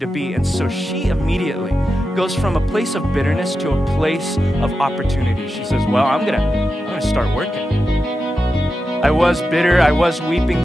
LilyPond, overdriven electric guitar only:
\new Staff \with { instrumentName = "Overdriven electric guitar" } { \time 4/4 \key fis \major \tempo 4 = 90 fis16 fis16 cis'16 ais16 fis16 fis16 fis16 cis'16 fis16 fis16 cis'16 ais16 fis16 fis16 fis16 cis'16 | fis16 fis16 cis'16 ais16 fis16 fis16 fis16 cis'16 fis16 fis16 cis'16 ais16 fis16 fis16 fis16 cis'16 | gis16 gis16 dis'16 b16 gis16 gis16 gis16 dis'16 gis16 gis16 dis'16 b16 gis16 gis16 gis16 dis'16 | b16 b16 fis'16 dis'16 b16 b16 b16 fis'16 b16 b16 fis'16 dis'16 b16 b16 b16 fis'16 | }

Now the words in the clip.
to be. And so she immediately goes from a place of bitterness to a place of opportunity. She says, Well, I'm going to I'm going to start working. I was bitter, I was weeping,